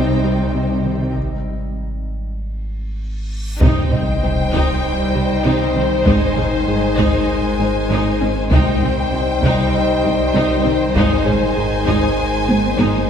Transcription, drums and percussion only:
3.61 taiko loud
3.92 taiko low-mid medium
4.53 taiko medium
6.06 taiko loud
6.37 taiko low-mid medium
6.98 taiko medium
8.51 taiko loud
8.82 taiko low-mid medium
9.43 taiko medium
10.96 taiko medium
11.27 taiko low-mid medium
11.87 taiko medium
12.49 taiko high medium
12.79 taiko high medium

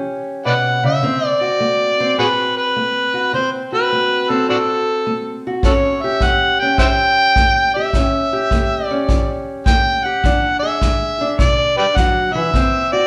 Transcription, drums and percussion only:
5.63 kick medium
6.21 kick medium
6.78 kick medium
7.36 kick medium
7.93 kick medium
8.51 kick medium
9.09 kick medium
9.66 kick medium
10.24 kick medium
10.82 kick medium
11.39 kick medium
11.96 kick medium
12.54 kick medium

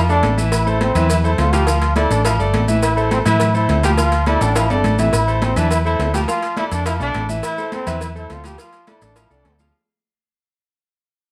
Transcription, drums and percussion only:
0.09 high conga soft
0.09 maracas soft
0.23 cowbell medium
0.23 high conga medium
0.23 low timbale medium
0.23 low agogo medium
0.23 maracas soft
0.38 high conga medium
0.38 maracas medium
0.52 cowbell loud
0.52 high conga soft
0.52 low agogo loud
0.52 maracas medium
0.66 high conga soft
0.66 maracas soft
0.81 cowbell medium
0.81 high conga medium
0.81 low timbale medium
0.81 low agogo medium
0.81 maracas soft
0.95 cowbell medium
0.95 high conga soft
0.95 low conga medium
0.95 low agogo loud
0.95 maracas medium
1.10 cowbell loud
1.10 high conga soft
1.10 low conga medium
1.10 low agogo medium
1.10 maracas medium
1.24 high conga soft
1.24 maracas soft
1.38 cowbell medium
1.38 high conga medium
1.38 low timbale medium
1.38 low agogo medium
1.38 maracas soft
1.53 cowbell medium
1.53 low agogo loud
1.53 maracas medium
1.67 cowbell loud
1.67 high conga soft
1.67 maracas medium
1.82 cowbell medium
1.82 high conga soft
1.82 maracas soft
1.96 cowbell medium
1.96 high conga loud
1.96 low timbale medium
1.96 low agogo loud
1.96 maracas soft
2.11 cowbell medium
2.11 maracas medium
2.25 cowbell loud
2.25 high conga soft
2.25 low agogo loud
2.25 maracas medium
2.39 high conga soft
2.39 maracas soft
2.54 cowbell medium
2.54 high conga medium
2.54 low timbale medium
2.54 low agogo medium
2.54 maracas soft
2.68 high conga medium
2.68 maracas medium
2.83 cowbell loud
2.83 high conga soft
2.83 low agogo loud
2.83 maracas medium
2.97 maracas soft
3.11 cowbell medium
3.11 high conga loud
3.11 low timbale medium
3.11 low agogo medium
3.11 maracas soft
3.26 cowbell medium
3.26 high conga soft
3.26 low conga medium
3.26 low agogo loud
3.26 maracas medium
3.40 cowbell loud
3.40 high conga soft
3.40 low conga medium
3.40 low agogo medium
3.40 maracas medium
3.55 high conga soft
3.55 maracas soft
3.69 cowbell medium
3.69 high conga medium
3.69 low timbale medium
3.69 low agogo medium
3.69 maracas soft
3.83 cowbell medium
3.83 high conga medium
3.83 low agogo loud
3.83 maracas medium
3.98 cowbell loud
3.98 high conga soft
3.98 maracas medium
4.12 cowbell medium
4.12 high conga soft
4.12 maracas soft
4.26 cowbell medium
4.26 high conga loud
4.26 low timbale medium
4.26 low agogo loud
4.26 maracas soft
4.41 cowbell medium
4.41 high timbale loud
4.41 maracas medium
4.56 cowbell loud
4.56 high conga soft
4.56 high timbale loud
4.56 low agogo loud
4.56 maracas medium
4.70 high conga soft
4.70 low timbale medium
4.70 maracas soft
4.84 cowbell medium
4.84 high conga medium
4.84 low agogo medium
4.84 maracas soft
4.99 high conga medium
4.99 low timbale loud
4.99 maracas medium
5.13 cowbell loud
5.13 low agogo loud
5.13 maracas medium
5.28 maracas soft
5.42 cowbell medium
5.42 high conga loud
5.42 low timbale medium
5.42 low agogo medium
5.42 maracas soft
5.56 cowbell medium
5.56 high conga soft
5.56 low conga medium
5.56 low agogo loud
5.56 maracas medium
5.71 cowbell loud
5.71 high conga soft
5.71 low agogo medium
5.71 maracas medium
5.85 high conga soft
5.85 maracas soft
5.99 cowbell medium
5.99 high conga medium
5.99 low timbale medium
5.99 low agogo medium
5.99 maracas soft
6.14 cowbell medium
6.14 high conga medium
6.14 low agogo loud
6.14 maracas medium
6.28 cowbell loud
6.28 high conga soft
6.28 maracas medium
6.43 cowbell medium
6.43 high conga soft
6.43 maracas soft
6.57 cowbell medium
6.57 high conga loud
6.57 low timbale medium
6.57 low agogo loud
6.57 maracas soft
6.72 cowbell medium
6.72 maracas medium
6.85 cowbell loud
6.85 high conga soft
6.85 low agogo loud
6.85 maracas medium
7.00 high conga soft
7.00 maracas soft
7.14 cowbell medium
7.14 high conga medium
7.14 low timbale medium
7.14 low agogo medium
7.14 maracas soft
7.29 high conga medium
7.29 maracas medium
7.43 cowbell loud
7.43 high conga soft
7.43 low agogo loud
7.43 maracas medium
7.58 high conga soft
7.58 maracas soft
7.72 cowbell medium
7.72 high conga loud
7.72 low timbale medium
7.72 low agogo medium
7.72 maracas soft
7.87 cowbell medium
7.87 high conga soft
7.87 low conga medium
7.87 low agogo loud
7.87 maracas medium
8.01 cowbell loud
8.01 high conga soft
8.01 low conga medium
8.01 low agogo medium
8.01 maracas medium
8.15 high conga soft
8.15 maracas soft
8.30 cowbell medium
8.30 high conga medium
8.30 low timbale medium
8.30 low agogo medium
8.30 maracas soft
8.44 cowbell medium
8.44 high conga medium
8.44 low agogo loud
8.44 maracas medium
8.58 cowbell loud
8.58 maracas medium
8.73 cowbell medium
8.73 high conga soft
8.73 maracas soft
8.87 cowbell medium
8.87 high conga loud
8.87 low timbale medium
8.87 low agogo loud
8.87 maracas soft
9.02 cowbell medium
9.02 maracas medium
9.16 cowbell loud
9.16 high conga soft
9.16 low agogo loud
9.16 maracas medium
9.30 high conga soft
9.30 high timbale medium
9.30 maracas soft
9.45 cowbell medium
9.45 high conga medium
9.45 low agogo medium
9.45 maracas soft
9.50 low timbale medium
9.59 high conga medium
9.59 low timbale medium
9.59 maracas medium

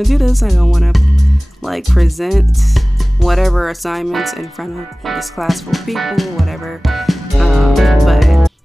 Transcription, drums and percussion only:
0.04 closed hi-hat medium
0.04 cabasa medium
0.28 closed hi-hat medium
0.49 closed hi-hat medium
0.49 cabasa medium
0.73 closed hi-hat medium
0.73 cabasa medium
0.95 kick loud
0.95 cross-stick loud
0.95 closed hi-hat medium
1.18 closed hi-hat soft
1.18 cabasa medium
1.40 closed hi-hat medium
1.40 cabasa medium
1.64 closed hi-hat soft
1.84 closed hi-hat loud
1.84 cabasa medium
2.09 closed hi-hat soft
2.31 closed hi-hat medium
2.31 cabasa soft
2.54 closed hi-hat soft
2.54 cabasa medium
2.76 kick loud
2.76 cross-stick loud
2.76 closed hi-hat medium
2.99 cross-stick medium
2.99 closed hi-hat medium
2.99 cabasa medium
3.22 kick medium
3.22 open hi-hat medium
3.45 closed hi-hat medium
3.45 cabasa medium
5.49 snare medium
5.73 snare soft
6.18 snare medium
6.39 mid tom medium
6.85 floor tom medium
7.09 snare medium
7.30 crash medium
7.30 cabasa medium
7.53 closed hi-hat medium
7.76 closed hi-hat medium
7.76 cabasa medium
8.00 closed hi-hat medium
8.00 cabasa medium
8.22 kick loud
8.22 cross-stick loud
8.22 closed hi-hat medium

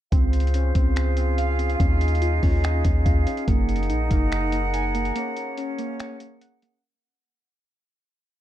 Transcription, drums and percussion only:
0.12 kick loud
0.12 closed hi-hat medium
0.33 closed hi-hat medium
0.40 closed hi-hat soft
0.47 closed hi-hat soft
0.54 closed hi-hat medium
0.75 kick loud
0.75 closed hi-hat medium
0.96 finger snap loud
0.96 closed hi-hat medium
1.17 closed hi-hat medium
1.38 closed hi-hat medium
1.59 closed hi-hat medium
1.70 closed hi-hat soft
1.80 kick loud
1.80 closed hi-hat medium
2.01 closed hi-hat medium
2.08 closed hi-hat soft
2.15 closed hi-hat soft
2.22 closed hi-hat medium
2.43 kick loud
2.43 open hi-hat medium
2.64 finger snap loud
2.64 closed hi-hat medium
2.85 kick medium
2.85 closed hi-hat medium
3.06 kick loud
3.06 closed hi-hat medium
3.27 closed hi-hat medium
3.37 closed hi-hat soft
3.48 kick loud
3.48 closed hi-hat medium
3.69 closed hi-hat medium
3.76 closed hi-hat soft
3.83 closed hi-hat soft
3.90 closed hi-hat medium
4.11 kick loud
4.11 closed hi-hat medium
4.32 finger snap loud
4.32 closed hi-hat medium
4.52 closed hi-hat medium
4.74 closed hi-hat medium
4.95 closed hi-hat medium
5.05 closed hi-hat soft
5.16 closed hi-hat medium
5.37 closed hi-hat medium
5.58 closed hi-hat medium
5.79 closed hi-hat medium
6.00 finger snap loud
6.00 closed hi-hat medium
6.20 closed hi-hat medium
6.41 closed hi-hat medium
6.62 closed hi-hat medium

